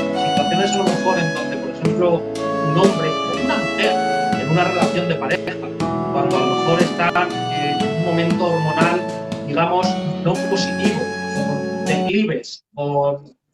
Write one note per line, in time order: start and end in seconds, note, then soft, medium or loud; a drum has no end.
0.00 0.33 G#1 medium
0.00 1.81 C#3 medium
0.00 1.81 E3 medium
0.00 1.81 G#3 medium
0.00 1.81 B3 medium
0.00 0.86 C#4 medium
0.00 0.86 E4 soft
0.00 9.80 E4 medium
0.00 0.87 B4 medium
0.14 0.90 F#5 loud
0.37 1.81 C#2 loud
0.37 kick loud
0.37 ride medium
0.86 1.82 C#4 medium
0.86 1.82 E4 medium
0.86 1.82 B4 medium
0.86 1.61 G#5 loud
0.86 snare loud
0.86 ride medium
0.86 tambourine medium
1.36 ride medium
1.85 3.33 A1 loud
1.85 5.77 C#3 medium
1.85 5.27 C#3 medium
1.85 5.76 E3 medium
1.85 5.76 A3 medium
1.85 5.27 C#4 loud
1.85 kick loud
1.85 ride medium
2.35 2.90 C#5 medium
2.35 ride medium
2.83 3.80 G#4 medium
2.83 3.80 A4 soft
2.83 3.80 E5 medium
2.83 snare loud
2.83 ride medium
2.83 tambourine medium
2.88 3.38 D5 loud
3.33 4.28 E2 medium
3.33 3.85 E5 loud
3.33 ride medium
3.83 4.79 G#4 medium
3.83 4.79 A4 soft
3.83 4.79 C#5 medium
3.83 4.36 F#5 loud
3.83 ride medium
4.33 5.77 A1 loud
4.33 5.32 E5 loud
4.33 kick loud
4.33 ride medium
4.82 5.78 G#4 medium
4.82 5.78 A4 medium
4.82 5.78 C#5 medium
4.82 snare loud
4.82 ride medium
4.82 tambourine medium
5.31 ride medium
5.80 7.26 E1 loud
5.80 7.78 D3 medium
5.80 7.76 E3 medium
5.80 9.80 E3 medium
5.80 7.27 F#3 medium
5.80 7.78 B3 medium
5.80 7.27 F#4 loud
5.80 kick loud
5.80 ride medium
6.31 7.34 D5 loud
6.31 ride medium
6.79 7.77 D4 medium
6.79 7.77 E4 soft
6.79 7.78 G#4 medium
6.79 snare loud
6.79 ride medium
6.79 tambourine medium
7.30 7.76 B1 medium
7.30 7.84 F#5 medium
7.30 ride medium
7.80 8.27 A1 loud
7.80 9.81 C#3 medium
7.80 9.29 E3 medium
7.80 9.81 A3 medium
7.80 9.80 A3 medium
7.80 9.29 E4 medium
7.80 8.34 E5 medium
7.80 kick medium
7.80 ride medium
8.30 9.79 A1 loud
8.30 9.33 A5 loud
8.30 kick medium
8.30 ride medium
8.81 9.80 E4 medium
8.81 9.80 A4 soft
8.81 9.80 C#5 medium
8.81 snare loud
8.81 ride medium
8.81 tambourine medium
9.08 snare soft
9.32 kick loud
9.32 ride medium
9.83 10.56 F#1 medium
9.83 12.09 C#3 medium
9.83 11.84 F#3 medium
9.83 12.09 F#3 medium
9.83 12.09 A3 medium
9.83 12.09 F#4 medium
9.83 12.09 A4 medium
9.83 10.04 F#5 medium
9.83 kick medium
9.83 crash medium
10.34 11.34 C#4 soft
10.34 11.89 G#5 medium
10.34 closed hi-hat medium
10.59 11.31 F#1 medium
10.84 12.09 A4 soft
10.84 snare medium
10.84 closed hi-hat medium
11.35 12.07 G#1 medium
11.35 12.09 C#4 soft
11.35 closed hi-hat medium
11.85 12.09 F#3 soft
11.85 12.09 F#5 medium
11.85 closed hi-hat medium